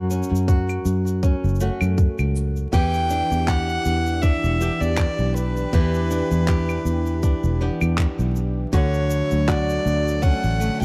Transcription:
Already playing: F#2 A3 C#4 F#4
0.10 C#4, shaker
0.23 shaker
0.31 F#2
0.35 shaker
0.48 F#4, kick, shaker
0.69 claves, shaker
0.85 F#2, shaker
1.07 shaker
1.23 C#4, kick, shaker
1.44 F#1, shaker
1.48 shaker
1.55 shaker
1.60 A3 C#4 F#4, shaker
1.81 F#2, claves, shaker
1.98 kick, shaker
2.19 C#2, claves, shaker
2.36 shaker
2.56 shaker
2.73 E2 E3 D4 G4 G5, kick, shaker
2.94 shaker
3.10 D4, shaker
3.31 E2, shaker
3.48 G4 F#5, kick, clap, shaker
3.69 shaker
3.85 E2, shaker
4.06 shaker
4.22 D4 E5, kick, shaker
4.44 E1, shaker
4.61 B3 D4 G4, shaker
4.81 E2 D5, shaker
4.98 kick, clap, claves, shaker
5.19 B1, shaker
5.35 B4, shaker
5.57 shaker
5.73 E2 E3 G4, kick, shaker
5.94 shaker
6.11 D4, shaker
6.31 E2, shaker
6.48 G4, kick, clap, shaker
6.69 claves, shaker
6.85 E2, shaker
7.06 shaker
7.23 D4, kick, shaker
7.44 E1, shaker
7.61 B3 D4 G4
7.81 E2, claves, shaker
7.98 kick, clap, shaker
8.19 B1, shaker
8.36 shaker
8.73 D2 D3 F#3 A3 F#4 C#5, kick, shaker
8.94 shaker
9.10 shaker
9.31 D2, shaker
9.48 F#4 D5, kick, clap, shaker
9.70 shaker
9.86 D2, shaker
10.08 shaker
10.22 C#4 F#5, kick, shaker
10.44 A1, shaker
10.60 A3 C#4, shaker
10.81 D2 G5

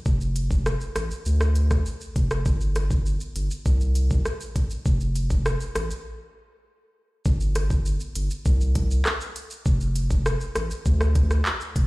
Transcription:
0.06 F1, kick, shaker
0.21 shaker
0.36 closed hi-hat, shaker
0.51 kick, shaker
0.66 cross-stick, shaker
0.81 shaker
0.96 A1, cross-stick, closed hi-hat, shaker
1.11 shaker
1.26 D2, shaker
1.41 cross-stick, shaker
1.56 closed hi-hat, shaker
1.71 kick, cross-stick, shaker
1.86 shaker
2.01 shaker
2.16 F1, kick, closed hi-hat, shaker
2.31 cross-stick, shaker
2.46 G1, kick, shaker
2.61 shaker
2.76 cross-stick, closed hi-hat, shaker
2.91 kick, shaker
3.06 shaker
3.20 shaker
3.36 G1, closed hi-hat, shaker
3.51 shaker
3.66 C2, kick, shaker
3.81 shaker
3.95 closed hi-hat, shaker
4.11 kick, shaker
4.25 cross-stick, shaker
4.41 shaker
4.56 kick, closed hi-hat, shaker
4.70 shaker
4.86 F1, kick, shaker
5.01 shaker
5.16 closed hi-hat, shaker
5.30 kick, shaker
5.46 cross-stick, shaker
5.60 shaker
5.75 A1, cross-stick, closed hi-hat, shaker
5.91 shaker
7.26 G1, kick, shaker
7.41 shaker
7.55 cross-stick, closed hi-hat, shaker
7.70 kick, shaker
7.86 shaker
8.00 shaker
8.15 G1, closed hi-hat, shaker
8.31 shaker
8.46 C2, kick, shaker
8.61 shaker
8.75 kick, closed hi-hat, shaker
8.91 shaker
9.06 cross-stick, clap, shaker
9.21 shaker
9.36 closed hi-hat, shaker
9.51 shaker
9.66 F1, kick, shaker
9.81 shaker
9.96 closed hi-hat, shaker
10.11 kick, shaker
10.26 cross-stick, shaker
10.41 shaker
10.55 A1, cross-stick, closed hi-hat, shaker
10.71 shaker
10.86 D2, kick, shaker
11.01 cross-stick, shaker
11.15 kick, closed hi-hat, shaker
11.31 cross-stick, shaker
11.46 clap, shaker
11.61 shaker
11.76 F1, kick, closed hi-hat, shaker

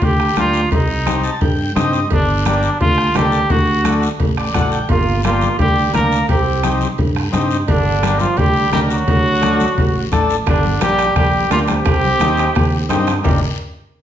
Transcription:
0.02 D2 G4, bombo low, cowbell, low conga, long guiro
0.20 bombo rim
0.36 D2 A#3 D4 F4 G4, bombo rim, high conga, short guiro
0.54 short guiro
0.71 C2 D#4, bombo low, cowbell, low conga, long guiro
1.06 C4 D#4 G4, bombo rim, high conga, short guiro
1.24 A5, short guiro
1.41 G2 G5, bombo low, cowbell, low conga, long guiro
1.75 G2 C4 D#4 G4 D#5, bombo rim, high conga, low conga, short guiro
1.93 short guiro
2.10 G1 D4, bombo low, cowbell, low conga, long guiro
2.46 A#3 D4 G4, bombo rim, high conga, short guiro
2.63 short guiro
2.80 D2 F4, bombo low, cowbell, low conga, long guiro
2.98 bombo rim
3.15 D2 A#3 D4 G4 A4, bombo rim, high conga, low conga, low timbale, short guiro
3.32 short guiro
3.50 D2 F#4, bombo low, cowbell, low conga, long guiro
3.84 A3 D4 F#4, bombo rim, high conga, short guiro
4.02 short guiro
4.20 A1, bombo low, cowbell, low conga, long guiro
4.37 D5, bombo rim
4.54 A1 A3 D4 F#4 F#5, bombo low, bombo rim, high conga, low conga, short guiro
4.72 G5, short guiro
4.89 G1 A#3 F4, bombo low, cowbell, low conga, long guiro
5.23 A#3 D4 F4 G4, bombo rim, high conga, short guiro
5.42 high conga, short guiro
5.59 D2 G3 G4, bombo low, cowbell, low conga, long guiro
5.93 D2 A#3 D4 A#4, bombo rim, high conga, low conga, short guiro
6.11 short guiro
6.28 C2 C4 G4, bombo low, cowbell, long guiro
6.63 C4 D#4 G4, bombo rim, high conga, short guiro
6.81 high conga, short guiro
6.98 G2, bombo low, cowbell, low conga, long guiro
7.16 bombo rim
7.32 G2 C4 D#4 G4, bombo rim, high conga, low conga, short guiro
7.51 short guiro
7.68 G1 D3 D4, bombo low, cowbell, low conga, long guiro
8.03 A#3 D4 G4, bombo rim, high conga, short guiro
8.20 F3 F4, high conga, short guiro
8.37 D2 G3 G4, bombo low, cowbell, low conga, long guiro
8.72 D2 G3 A#3 D4 G4 A#4, bombo rim, high conga, low conga, low timbale, short guiro
8.90 F#3 F#4, short guiro
9.07 D2, bombo low, cowbell, low conga, long guiro
9.41 A3 D4 F#4, bombo rim, high conga, short guiro
9.60 high conga, short guiro
9.78 A1, bombo low, cowbell, low conga, long guiro
10.12 A1 A3 D4 A4, bombo low, bombo rim, high conga, short guiro
10.29 short guiro
10.46 G1 D3 D4, bombo low, bombo rim, cowbell, high conga, low conga, long guiro
10.64 high conga
10.81 A#1 G3 A#3 D4 G4, bombo rim, high conga, short guiro
10.99 bombo rim, short guiro
11.16 A#1 G3 G4, bombo low, bombo rim, cowbell, high conga, low conga, long guiro
11.50 D2 A#3 D4 F4 G4, bombo rim, high conga, low timbale, short guiro
11.68 C4 G4, bombo rim, high conga, short guiro
11.85 C2, bombo low, bombo rim, cowbell, high conga, low conga, long guiro
12.04 high conga
12.19 D#2 C4 D#4 G4, bombo rim, high conga, short guiro
12.37 bombo rim, short guiro
12.55 D#2, bombo low, bombo rim, cowbell, high conga, low conga, long guiro
12.89 G2 C4 D#4 G4, bombo rim, high conga, low timbale, short guiro
13.07 bombo rim, high conga, short guiro
13.23 G1 A#3 D4 G4, bombo low, low conga, low timbale, long guiro

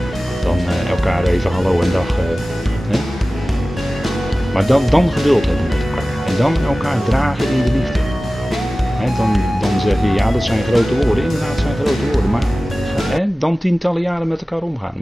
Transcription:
Already playing: B2 B4
0.00 muted clean electric guitar stroke
0.13 B1 D#5, open hi-hat
0.28 B3 D#4 F#4
0.42 F#2 F#3 B3 D#4 F#4, kick, open hi-hat
0.57 muted clean electric guitar stroke, snare
0.68 B1 B2 F#3 B3 D#4 C#5, snare, open hi-hat
0.72 F#4
0.84 B3 D#4 F#4
0.98 D#2, kick, open hi-hat
1.11 B3 D#4 F#4
1.24 E1 E2 B2 E3 B3 E4 G#4 B4, kick, open hi-hat
1.53 E1 B4, open hi-hat
1.67 E3 B3 E4 G#4
1.81 B1 E2 B2 E3 B3 E4 G#4, snare, open hi-hat
2.09 E1 E3 B3 E4 G#4, kick, open hi-hat
2.23 muted clean electric guitar stroke
2.38 A1, open hi-hat
2.50 E3 B3 E4 G#4
2.64 A1 E3 B3 E4 G#4, kick, open hi-hat
2.77 muted clean electric guitar stroke
2.91 C#2 E2 B2 E3 B3 E4 G#4, snare, open hi-hat
3.06 E3 B3 E4 G#4
3.21 G#1, kick, open hi-hat
3.33 E3 B3 E4 G#4
3.47 F#1 F#2 C#3 F#3 B3 C#4 F#4, kick, open hi-hat
3.77 F#1 C#5, snare, open hi-hat
3.89 F#3 B3 C#4 F#4
4.03 F#1 F#2 C#3 F#3 B3 C#4 F#4 B4, snare, open hi-hat
4.31 F#1 F#3 B3 C#4 F#4, kick, open hi-hat
4.46 muted clean electric guitar stroke
4.59 F#1 D#5, open hi-hat
4.72 F#3 B3 C#4 F#4
4.87 C#2 F#3 B3 C#4 F#4, kick, open hi-hat
5.01 muted clean electric guitar stroke
5.13 F#1 F#2 C#3 F#3 B3 C#4 F#4 C#5, open hi-hat
5.17 snare
5.28 F#3 B3 C#4 F#4
5.44 F#1, kick, open hi-hat
5.56 F#3 B3 C#4 F#4
5.70 D2 D3 F#3 A3 B3 F#4 B4, kick, open hi-hat
5.98 D2 B4, open hi-hat
6.12 A3 B3 F#4
6.27 A1 D3 F#3 A3 B3 F#4, snare, open hi-hat
6.54 D2 F#3 A3 B3 F#4, kick, open hi-hat
6.69 muted clean electric guitar stroke
6.82 F#2, open hi-hat
6.96 A3 B3 F#4
7.10 F#2 F#3 A3 B3 F#4, kick, open hi-hat
7.24 muted clean electric guitar stroke
7.38 B1 D3 F#3 A3 B3 F#4 D5, snare, open hi-hat
7.52 A3 B3 F#4
7.67 D2, kick, open hi-hat
7.80 A3 B3 F#4
7.94 B1 B2 F#3 B3 D#4 F#4 D#5, kick, open hi-hat
8.23 B1, open hi-hat
8.36 B3 D#4 F#4
8.49 B1 B2 F#3 B3 D#4 F#4 F#5, snare, open hi-hat
8.77 B1 F#3 B3 D#4 F#4, kick, open hi-hat
8.92 muted clean electric guitar stroke
9.06 B1 G#5, open hi-hat
9.19 B3 D#4 F#4
9.33 F#2 F#3 B3 D#4 F#4, kick, open hi-hat
9.47 muted clean electric guitar stroke
9.61 B1 B2 F#3 B3 D#4 F#4, snare, open hi-hat
9.65 F#5
9.75 B3 D#4 F#4
9.91 D#2, kick, open hi-hat
10.03 B3 D#4 F#4
10.18 E1 E2 B2 E3 B3 E4 G#4 E5, kick, open hi-hat
10.46 E1 C#5, snare, open hi-hat
10.59 E3 B3 E4 G#4
10.73 B1 E2 B2 E3 B3 E4 G#4 B4, snare, open hi-hat
11.01 E1 E3 B3 E4 G#4, kick, open hi-hat
11.15 muted clean electric guitar stroke
11.30 A1, open hi-hat
11.42 E3 B3 E4 G#4
11.56 A1 E3 B3 E4 G#4, kick, open hi-hat
11.71 muted clean electric guitar stroke
11.85 C#2 E2 B2 E3 B3 E4 G#4, snare, open hi-hat
11.99 E3 B3 E4 G#4
12.14 E1, kick, open hi-hat
12.27 E3 B3 E4 G#4
12.40 F#1 F#2 C#3 F#3 B3 C#4 F#4, kick, open hi-hat
12.69 F#1 C#5, open hi-hat
12.82 F#3 B3 C#4 F#4
12.96 F#1 F#2 C#3 F#3 B3 C#4 F#4 B4, snare, open hi-hat

